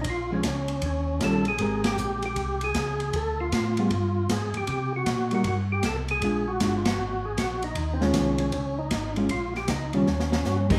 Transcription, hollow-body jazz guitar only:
X:1
M:4/4
L:1/8
Q:"Swing" 1/4=156
K:Ebmix
V:1 name="Hollow-body jazz guitar"
z [F,A,D] z4 [E,G,DF] z | [A,CGB]4- [A,CGB] z3 | z3 [G,_CFA] z4 | z3 [G,B,E] z4 |
[A,=DF] z [A,DF] z4 z | z [E,A,DF]3 z3 [A,DF] | z3 [E,G,DF] z3 [A,CGB] |]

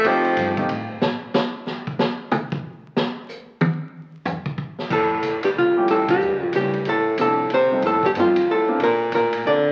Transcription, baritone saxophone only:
X:1
M:3/4
L:1/8
Q:"Swing" 1/4=185
K:F
V:1 name="Baritone saxophone" clef=bass
F,3 z3 | z6 | z6 | z6 |
z6 | A,,3 G,, F,,2 | A,, G,,3 G,,2 | A,,2 A,,2 C,2 |
A,, G,, F,,2 A,,2 | B,,2 B,,2 D,2 |]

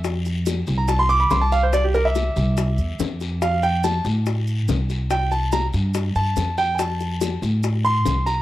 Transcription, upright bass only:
X:1
M:4/4
L:1/8
Q:1/4=142
K:F
V:1 name="Upright bass" clef=bass
F,,3 C,,3 C,,2- | C,,3 C,,2 E,, F,,2- | F,,3 A,,3 C,,2- | C,,3 G,,2 G,, F,,2- |
F,,3 A,,3 C,,2 |]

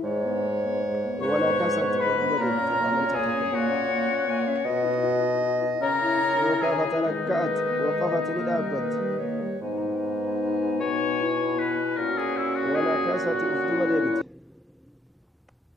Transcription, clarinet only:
X:1
M:6/8
L:1/16
Q:3/8=51
K:G#m
V:1 name="Clarinet"
c6 B6 | c12 | d6 c4 z2 | B6 A2 B2 c2 |
D8 E4 | F6 F3 E3 |]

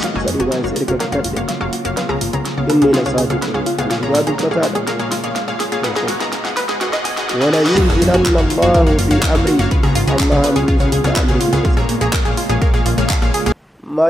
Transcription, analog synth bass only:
X:1
M:4/4
L:1/16
Q:1/4=124
K:F#
V:1 name="Analog synth bass" clef=bass
z F,,, F,, F,,, z F,,, z F,,, z F,,, F,,, F,,, z F,,, z F,,, | z C,, G,,, C,, z C,, z C,, z C,, C,, C,, z C,, z C,, | z A,,, A,, A,,, z A,,, z A,,, z A,,, A,,, A,,, z A,,, z A,,, | z G,,, G,, G,,, z G,,, z G,,, z G,,, G,,, G,,, z G,,, z G,,, |
z F,,, F,, F,,, z F,,, z F,,, z F,,, F,,, F,,, z F,,, z F,,, | z C,, G,,, C,, z C,, z C,, z C,, C,, C,, z C,, z C,, | z A,,, A,, A,,, z A,,, z A,,, z A,,, A,,, A,,, z A,,, z A,,, |]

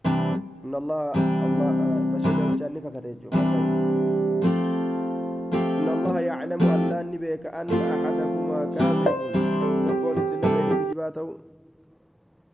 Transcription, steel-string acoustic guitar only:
X:1
M:4/4
L:1/8
Q:1/4=110
K:C
V:1 name="Steel-string acoustic guitar" clef=bass
[C,E,G,CDG] [C,E,G,] z2 [C,E,G,CDG]4 | [C,E,G,CDG] [C,E,G,] z2 [C,E,G,CDG]4 | [F,A,CFG]4 [F,A,CFG]2 [F,A,] z | [F,A,CFG] [F,A,] z2 [F,A,CFG]4 |
[C,E,G,CDG] [C,E,] [C,E,G,CDG]2 [C,E,G,] [C,E,G,] [C,E,G,CDG] [C,E,G,] |]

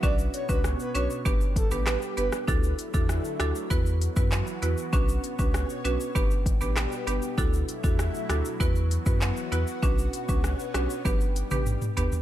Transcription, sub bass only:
X:1
M:4/4
L:1/16
Q:1/4=98
K:Bm
V:1 name="Sub bass" clef=bass
B,,,2 z C,,2 z B,,, z G,,,3 A,,,2 z G,,, z | D,,2 z E,,2 z D,, z E,,3 F,,2 z E,, z | B,,,2 z C,,2 z B,,, z G,,,3 A,,,2 z G,,, z | D,,2 z E,,2 z D,, z E,,3 F,,2 z E,, z |
B,,,2 z C,,2 z B,,, z G,,,3 A,,,2 z G,,, z |]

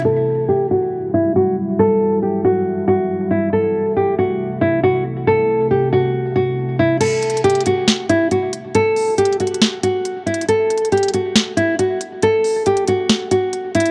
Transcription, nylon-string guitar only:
X:1
M:4/4
L:1/8
Q:1/4=138
K:Em
V:1 name="Nylon-string guitar"
A2 G F2 E F z | A2 G F2 F2 E | A2 G F2 E F z | A2 G F2 F2 E |
A2 G F2 E F z | A2 G F2 F2 E | A2 G F2 E F z | A2 G F2 F2 E |]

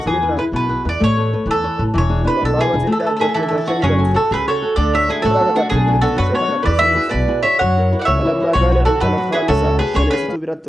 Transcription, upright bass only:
X:1
M:6/8
L:1/8
Q:3/8=128
K:A
V:1 name="Upright bass" clef=bass
E,,3 B,,,2 E,, | A,,,3 E,,2 A,,, | E,,,3 B,,,2 E,,, | z6 |
[K:F#m] F,,,3 C,, z2 | D,,3 A,,, z2 | B,,,3 F,, z2 | E,,3 B,,, z2 |
F,,3 C,, z2 | B,,,3 F,, z2 | C,,3 C,, z2 |]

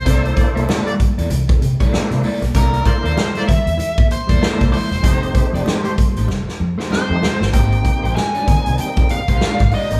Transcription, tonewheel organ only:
X:1
M:4/4
L:1/16
Q:"Swing 16ths" 1/4=96
K:Cmix
V:1 name="Tonewheel organ"
[B,DEA]4- [B,DEA] z6 z [B,DEc]2 z2 | [B,DEGB]4- [B,DEGB] z6 z [B,DEA]2 z2 | [_A,=A,C_EG]4- [_A,=A,CEG] z6 z [A,CEG]2 z2 | [B,C_EG]3 z3 [G,B,CE]4- [G,B,CE] z4 [B,CEG] |]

